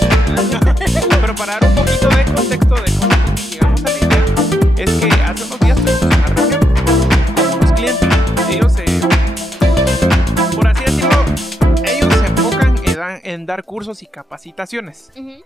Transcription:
Already playing: G3 A#3 F4
0.02 A#1 D5, closed hi-hat, high conga
0.12 A4, kick, snare, clap, shaker
0.27 D2, closed hi-hat
0.36 G3 A#3 F4, open hi-hat, high conga, shaker
0.52 closed hi-hat, low conga
0.62 kick, shaker
0.77 closed hi-hat
0.87 A#1, open hi-hat, shaker
1.01 G3 A#3 F4, closed hi-hat
1.12 kick, snare, clap, shaker
1.27 closed hi-hat, high conga
1.37 open hi-hat, shaker
1.52 snare, closed hi-hat
1.61 G3 A#3 F4 D5, kick, open hi-hat
1.77 F1 D5, snare, closed hi-hat
1.87 C5, snare, open hi-hat, shaker
2.02 A#1 C5, closed hi-hat, high conga
2.12 kick, snare, clap, shaker
2.27 D2, closed hi-hat
2.36 G3 A#3 F4, open hi-hat, high conga, shaker
2.52 closed hi-hat, low conga
2.62 kick, shaker
2.77 clap, closed hi-hat
2.87 G1, open hi-hat, shaker
3.01 G3 A#3 F4, snare, closed hi-hat
3.11 kick, snare, clap, shaker
3.27 G1, closed hi-hat, high conga
3.37 open hi-hat, shaker
3.52 closed hi-hat
3.61 C2 E3 A#3 D4, kick, shaker
3.77 closed hi-hat
3.87 D5, open hi-hat, shaker
4.02 E2 D5, closed hi-hat, high conga
4.12 A4, kick, snare, clap, shaker
4.27 G1, closed hi-hat
4.36 E3 A#3 D4, open hi-hat, high conga, shaker
4.51 G4, closed hi-hat, low conga
4.62 kick, shaker
4.77 closed hi-hat
4.87 E2 A4, open hi-hat, shaker
5.01 E3 A#3 D4, closed hi-hat
5.11 kick, snare, clap, shaker
5.27 closed hi-hat, high conga
5.37 open hi-hat, shaker
5.52 snare, closed hi-hat
5.61 E3 A#3 D4, kick, open hi-hat
5.77 A#1, snare, closed hi-hat
5.87 C5, snare, open hi-hat, shaker
6.02 E2, closed hi-hat, high conga
6.12 kick, snare, clap, shaker
6.27 G1, closed hi-hat
6.36 E3 A#3 D4, open hi-hat, high conga, shaker
6.51 D5, closed hi-hat, low conga
6.62 C2, kick, shaker
6.77 clap, closed hi-hat
6.86 E3 A#3 E4, open hi-hat, shaker
7.02 snare, closed hi-hat
7.12 kick, snare, clap, shaker
7.27 closed hi-hat, high conga
7.36 F3 C4 E4, snare, open hi-hat, shaker
7.52 closed hi-hat
7.61 D2 F3 C4 E4, kick, shaker
7.77 closed hi-hat
7.87 D5, open hi-hat, shaker
8.02 F2 D5, closed hi-hat, high conga
8.12 A4, kick, snare, clap, shaker
8.27 A1, closed hi-hat
8.36 F3 C4 E4, open hi-hat, high conga, shaker
8.52 closed hi-hat, low conga
8.62 kick, shaker
8.77 closed hi-hat
8.87 F2, open hi-hat, shaker
9.01 F3 C4 E4, closed hi-hat
9.12 kick, snare, clap, shaker
9.27 closed hi-hat, high conga
9.37 open hi-hat, shaker
9.52 snare, closed hi-hat
9.61 F3 C4 E4 D5, kick, open hi-hat
9.77 C2 D5, snare, closed hi-hat
9.87 C5, snare, open hi-hat, shaker
10.02 F2 C5, closed hi-hat, high conga
10.12 kick, snare, clap, shaker
10.27 A1, closed hi-hat
10.36 F3 C4 E4, open hi-hat, high conga, shaker
10.52 closed hi-hat, low conga
10.62 kick, shaker
10.77 clap, closed hi-hat
10.87 D2, open hi-hat, shaker
11.01 F3 C4 E4, snare, closed hi-hat
11.12 kick, snare, clap, shaker
11.27 D2, closed hi-hat, high conga
11.37 open hi-hat, shaker
11.52 closed hi-hat
11.61 D2 F3 C4 E4, kick, shaker
11.77 closed hi-hat
11.87 D5, open hi-hat, shaker
12.02 F2 D5, closed hi-hat, high conga
12.11 A4, kick, snare, clap, shaker
12.27 A1, closed hi-hat
12.36 F3 C4 E4, open hi-hat, high conga, shaker
12.52 G4, closed hi-hat, low conga
12.62 kick, shaker
12.77 closed hi-hat
12.87 F2 A4, open hi-hat, shaker

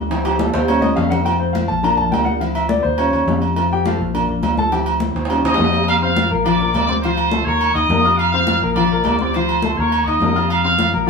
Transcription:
Already playing: D2
0.10 F3 C4 E4, high conga, high timbale, low agogo
0.25 G4, high conga, high timbale, low agogo
0.39 A4, high conga, low timbale
0.54 D#2 C5, low timbale
0.68 G3 C#4 F4 C#5, high conga, low timbale, low agogo
0.81 D#5, high conga, low agogo
0.96 F2 F5, low timbale
1.10 F#5, low conga, low timbale, low agogo
1.25 A3 C4 F4 G5, high conga, low agogo
1.40 C5, high conga
1.53 F5, high conga, low timbale, low agogo
1.68 A#1 A5, high conga
1.83 A#3 D4 F4 A#5, high conga, low conga, low agogo
1.97 A5, high conga, low conga
2.12 D2 G5, high conga, low timbale, low agogo
2.25 F#5, high conga
2.40 F3 C4 E4 F5, high conga, low agogo
2.55 E5, high conga, low agogo
2.69 D5, high conga, low timbale
2.83 D#2 C5, high conga
2.98 G3 C#4 F4 C#5, high conga, low agogo
3.13 D#2, high conga, low agogo
3.27 F2, high conga, low timbale
3.42 high conga, low agogo
3.56 A3 C4 F4, high conga, low agogo
3.71 G4 G5, high conga
3.85 F4 A4 C5 F5, high conga, low timbale, low agogo
3.99 A#1, high conga
4.13 A#3 D4 F4, high conga, low conga, low agogo
4.29 high conga, low conga
4.42 D2, high conga, low timbale, low agogo
4.57 A4 A5, high conga
4.72 F3 C4 E4 G4 G5, high conga, low agogo
4.86 high conga, low agogo
5.00 high conga, low timbale
5.15 D#2, high conga, high timbale
5.25 G3, high conga, high timbale
5.30 C#4 F4, low agogo
5.44 D#2 D#5 D#6, high conga, high timbale, low agogo
5.54 high conga, low timbale
5.59 F2
5.64 low timbale
5.73 high conga, low timbale, low agogo
5.83 high conga, low timbale
5.88 F5, low agogo
6.02 C4 C5 F5 C6, high conga
6.17 F4 F5 F6, high conga, low timbale, low agogo
6.31 A#1 A#3 A#4 A#5, high conga
6.45 F3 F4 D5 F5 D6, high conga, low conga, low agogo
6.60 A#3 A#4 A#5, high conga, low conga
6.74 D2 D5 D6, high conga, low timbale, low agogo
6.87 C4 C5 D5 C6 D6, high conga
7.02 F3 F4 C5 F5 C6, high conga, low agogo
7.17 high conga, low agogo
7.31 A3 A4 A5, high conga, low timbale
7.45 D#2 A#3 A#4 C#5 A#5 C#6, high conga
7.61 high conga, low agogo
7.74 D#2 D#4 D#5 D#6, high conga, low agogo
7.89 F2 A#3 A#4 A#5, high conga, low timbale
8.05 F4 F5 F6, high conga, low agogo
8.17 F5, high conga, low agogo
8.32 C4 C5 F5 C6, high conga
8.47 F4 F5 F6, high conga, low timbale, low agogo
8.61 A#1 A#3 A#4 A#5, high conga
8.76 F3 F4 D5 F5 D6, high conga, low conga, low agogo
8.90 A#3 A#4 A#5, high conga
9.04 D2 D5, high conga, low timbale, low agogo
9.09 D6
9.19 C4 C5 D5 C6, high conga
9.23 D6
9.33 F3 F4 C5 F5 C6, high conga, low agogo
9.48 high conga, low agogo
9.62 A3 A4 A5, high conga, low timbale
9.77 D#2 A#3 A#4 C#5 A#5 C#6, high conga
9.91 high conga, low agogo
10.06 D#2 D#4 D#5 D#6, high conga, low agogo
10.21 F2 A#3 A#4 A#5, high conga, low timbale
10.35 F4 F5 F6, high conga, low agogo
10.50 F5, high conga, low agogo
10.64 C4 C5 F5 C6, high conga
10.78 F4 F5 F6, high conga, low timbale, low agogo
10.93 A#1 A#3 A#4 A#5, high conga
11.07 F4

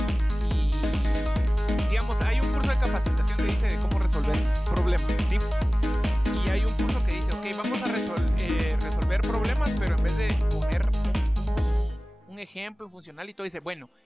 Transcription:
0.00 G#3 B3 D#4
0.08 kick, snare, closed hi-hat, ride
0.19 G#1 D#4, closed hi-hat
0.30 G#1 G#3, open hi-hat
0.41 G#1 G#3, closed hi-hat
0.51 G#3, kick, closed hi-hat, ride
0.62 G#1, closed hi-hat
0.72 G#1 D#4, open hi-hat
0.83 G#1 G#3 B3 D#4, snare, closed hi-hat
0.93 G#3, kick, snare, closed hi-hat, ride
1.05 G#1 G#3 B3 D#4, closed hi-hat
1.15 G#1 G#3 B3 D#4, open hi-hat
1.26 G#1 D#4, closed hi-hat
1.36 G#3 B3 D#4, kick, closed hi-hat, ride
1.47 G#1 G#3, closed hi-hat
1.57 G#1 G#3, open hi-hat
1.68 G#1 G#3 B3 D#4, closed hi-hat
1.79 D#4, kick, snare, closed hi-hat, ride
1.90 G#1, closed hi-hat
2.00 G#1 G#3, open hi-hat
2.11 G#1 G#3, closed hi-hat
2.21 G#3, kick, closed hi-hat, ride
2.32 G#1 D#4, closed hi-hat
2.42 G#1 G#3 B3 D#4, open hi-hat
2.53 G#1 G#3, closed hi-hat
2.64 G#3, kick, snare, closed hi-hat, ride
2.75 G#1 G#3, closed hi-hat
2.85 G#1 G#3 B3 D#4, open hi-hat
2.96 G#1, closed hi-hat
3.06 G#3 B3 D#4, kick, closed hi-hat, ride
3.17 G#1 G#3, closed hi-hat
3.27 G#1 G#3, open hi-hat
3.39 G#1 G#3 B3 D#4, closed hi-hat
3.49 kick, snare, closed hi-hat, ride
3.60 G#1 G#3, closed hi-hat
3.70 G#1 G#3, open hi-hat
3.81 G#1 G#3, closed hi-hat
3.91 D#4, kick, closed hi-hat, ride
4.02 G#1, closed hi-hat
4.13 G#1 G#3, open hi-hat
4.24 G#1 G#3, snare, closed hi-hat
4.34 G#3 B3 D#4, kick, snare, closed hi-hat, ride
4.45 G#1 D#4, closed hi-hat
4.55 G#1, open hi-hat
4.66 G#1 G#3, closed hi-hat
4.76 G#3 B3 D#4, kick, closed hi-hat, ride
4.88 G#1 G#3, closed hi-hat
4.98 G#1 D#4, open hi-hat
5.09 G#1 G#3 B3 D#4, closed hi-hat
5.19 G#3, kick, snare, closed hi-hat, ride
5.30 G#1 G#3, closed hi-hat
5.40 G#1 G#3, open hi-hat
5.51 G#1 D#4, closed hi-hat
5.62 kick, closed hi-hat, ride
5.73 G#1 G#3, closed hi-hat
5.83 G#1 G#3 B3 D#4, open hi-hat
5.94 G#1 G#3, closed hi-hat
6.04 D#4, kick, snare, closed hi-hat, ride
6.15 G#1, closed hi-hat
6.25 G#1 G#3 B3 D#4, open hi-hat
6.36 G#1 G#3, closed hi-hat
6.47 G#3 B3 D#4, kick, closed hi-hat, ride
6.58 G#1 D#4, closed hi-hat
6.68 G#1, open hi-hat
6.79 G#1 G#3 B3 D#4, closed hi-hat
6.89 G#3, kick, snare, closed hi-hat, ride
7.00 G#1 G#3, closed hi-hat
7.10 G#1 D#4, open hi-hat
7.21 G#1, closed hi-hat
7.32 G#3, closed hi-hat, ride
7.43 G#3, closed hi-hat
7.53 G#3, open hi-hat
7.64 G#3 B3 D#4, snare, closed hi-hat
7.74 snare, closed hi-hat, ride
7.85 G#3 B3 D#4, closed hi-hat
7.96 G#3 B3 D#4, open hi-hat
8.07 G#3, closed hi-hat
8.17 G#2 D#3 G#3 B3 D#4, kick, closed hi-hat, impact
8.28 G#1 G#3, closed hi-hat
8.38 G#1 G#3, open hi-hat
8.49 G#1 G#3 B3 D#4, closed hi-hat
8.59 kick, snare, closed hi-hat
8.71 G#1 G#3, closed hi-hat
8.81 G#1 G#3, open hi-hat
8.92 G#1 G#3, closed hi-hat
9.02 D#4, kick, closed hi-hat
9.13 G#1, closed hi-hat
9.23 G#1 G#3 B3 D#4, open hi-hat
9.34 G#1 G#3, closed hi-hat
9.44 G#3, kick, snare, closed hi-hat
9.56 G#1 D#4, closed hi-hat
9.66 G#1 G#3 B3 D#4, open hi-hat
9.77 G#1 G#3, closed hi-hat
9.87 G#3, kick, closed hi-hat
9.98 G#1 G#3, closed hi-hat
10.08 G#1 D#4, open hi-hat
10.19 G#1, closed hi-hat
10.30 G#3, kick, snare, closed hi-hat
10.41 G#1 G#3, closed hi-hat
10.51 G#1 G#3, open hi-hat
10.62 G#1 D#4, closed hi-hat
10.72 kick, closed hi-hat
10.83 G#1 G#3, closed hi-hat
10.93 G#1 G#3, open hi-hat
11.05 G#1 G#3, snare, closed hi-hat
11.15 D#4, kick, snare, closed hi-hat
11.26 G#1, closed hi-hat
11.36 G#1 G#3, open hi-hat
11.47 G#1 G#3, closed hi-hat
11.57 G#1 G#3 B3 D#4, kick, open hi-hat

